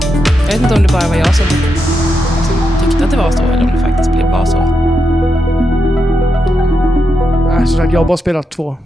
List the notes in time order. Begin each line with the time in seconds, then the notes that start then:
Already playing: E1 D3 A3 E4
0.01 D5, open hi-hat, shaker
0.14 D4, shaker
0.26 A4, kick, clap, shaker
0.39 D5, shaker
0.51 F#4, open hi-hat, shaker
0.64 F#5, low conga, shaker
0.76 D4, kick, shaker
0.89 D4, open hi-hat, low conga, shaker
1.01 D4, open hi-hat, shaker
1.13 D4, shaker
1.25 kick, clap, shaker
1.38 A4, shaker
1.50 D4, open hi-hat, low conga, shaker
1.63 A4, shaker
1.75 E1 E3 B3 E4 F#5, downlifter
1.88 E4
2.00 E5
2.13 E4
2.25 B4
2.37 E5
2.49 E4 G4
2.62 G5
2.74 E4
2.87 E4
2.99 D4
3.12 D4
3.24 B3 B4
3.36 E5
3.49 B4
3.61 B3
3.73 E4
3.86 E4
3.98 E4 E5
4.11 E4
4.23 B4
4.36 E5
4.48 G4
4.60 G5
4.72 E4
4.85 E4
4.97 D4
5.10 D4
5.22 B4
5.35 E5
5.47 B4
5.60 B3
5.72 E4 G4
5.84 E4
5.96 E5
6.09 E4
6.21 B4
6.34 E5
6.46 F#4 G4
6.59 G5
6.71 E4
6.84 E4
6.96 D4
7.08 D4
7.20 E4 B4
7.33 E5
7.45 B4
7.58 B3
7.70 E4
7.83 E4
7.95 D4 E5